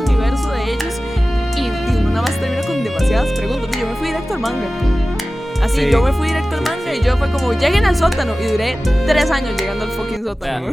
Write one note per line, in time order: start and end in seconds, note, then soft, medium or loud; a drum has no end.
0.05 1.12 A#1 loud
0.05 2.96 C#3 medium
0.05 1.09 F3 medium
0.05 2.96 G#3 medium
0.05 1.09 A#3 medium
0.05 2.96 A#3 medium
0.05 1.10 C4 medium
0.05 1.10 C#4 medium
0.05 2.96 F4 medium
0.05 0.67 G#4 loud
0.05 1.11 G#4 medium
0.05 kick loud
0.05 closed hi-hat medium
0.43 closed hi-hat medium
0.66 1.19 A#4 loud
0.80 finger snap loud
0.80 closed hi-hat medium
1.16 1.87 A#1 loud
1.16 2.23 F4 loud
1.16 kick medium
1.53 closed hi-hat medium
1.88 2.64 F2 loud
1.88 2.66 F3 medium
1.88 2.67 G#3 medium
1.88 2.66 A#3 medium
1.88 2.67 C#4 medium
1.88 kick loud
1.92 2.68 D#4 medium
2.21 2.29 C5 medium
2.26 3.00 C#5 loud
2.26 finger snap loud
2.26 closed hi-hat medium
2.63 2.86 C#3 loud
2.63 closed hi-hat medium
2.84 2.99 F2 loud
2.98 4.78 F1 loud
2.98 5.89 C3 medium
2.98 4.02 F3 medium
2.98 5.89 F3 medium
2.98 4.02 G#3 medium
2.98 5.89 G#3 medium
2.98 4.03 C4 medium
2.98 5.89 D#4 medium
2.98 4.03 D#4 medium
2.98 3.60 C5 loud
2.98 kick loud
2.98 closed hi-hat medium
3.02 3.08 G4 medium
3.09 4.07 G#4 medium
3.36 closed hi-hat medium
3.58 3.67 A#4 loud
3.68 3.75 A#4 medium
3.73 4.21 G#4 loud
3.73 finger snap loud
3.73 closed hi-hat medium
4.46 5.16 F4 loud
4.46 closed hi-hat medium
4.81 5.17 F1 loud
4.81 5.58 F3 medium
4.81 5.59 G#3 medium
4.81 5.59 C4 medium
4.81 5.60 D#4 medium
4.81 5.60 F4 medium
4.81 kick medium
5.14 5.22 A4 medium
5.19 5.95 A#4 loud
5.19 finger snap loud
5.19 closed hi-hat medium
5.56 5.91 F1 loud
5.56 kick medium
5.56 closed hi-hat medium
5.91 6.62 D#2 loud
5.91 10.17 C#3 medium
5.91 6.94 F#3 medium
5.91 10.17 F#3 medium
5.91 8.82 G#3 medium
5.91 6.95 A#3 medium
5.91 6.95 C#4 medium
5.91 10.17 F4 medium
5.91 6.96 F4 medium
5.91 6.53 G#4 loud
5.91 6.96 G#4 medium
5.91 kick loud
5.91 closed hi-hat medium
6.29 closed hi-hat medium
6.51 7.05 A#4 loud
6.65 finger snap loud
6.65 closed hi-hat medium
7.02 7.72 D#2 loud
7.02 8.15 F4 loud
7.02 kick medium
7.38 closed hi-hat medium
7.74 8.81 D#2 loud
7.74 8.51 F#3 medium
7.74 8.51 A#3 medium
7.74 8.52 C#4 medium
7.74 8.52 F4 medium
7.74 kick loud
7.78 8.53 G#4 medium
8.12 8.60 C#5 loud
8.12 finger snap loud
8.12 closed hi-hat medium
8.48 closed hi-hat medium
8.83 10.17 F#1 loud
8.83 9.87 F#3 medium
8.83 10.17 A#3 medium
8.83 9.87 A#3 medium
8.83 9.88 C#4 medium
8.83 9.88 F4 medium
8.83 9.46 C5 loud
8.83 kick loud
8.83 closed hi-hat medium
8.87 9.89 G#4 medium
9.21 closed hi-hat medium
9.44 9.59 A#4 medium
9.58 10.17 A#4 loud
9.58 finger snap loud
9.58 closed hi-hat medium